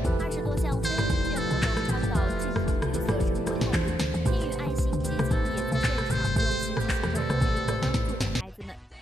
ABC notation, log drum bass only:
X:1
M:4/4
L:1/16
Q:"Swing 16ths" 1/4=114
K:Am
V:1 name="Log drum bass" clef=bass
F,,,3 G,,,2 A,,,2 G,,, F,,,3 C,, A,,,2 A,,, G,,, | F,,,3 F,,,2 C,,2 G,,, F,,,3 A,,, E,,2 D,, E,, | A,,,3 C,,2 D,,2 C,, A,,,3 C,, A,,,2 A,,, G,,, | A,,,3 A,,,2 E,,2 C,, A,,,3 C,, A,,,2 G,,, A,,, |]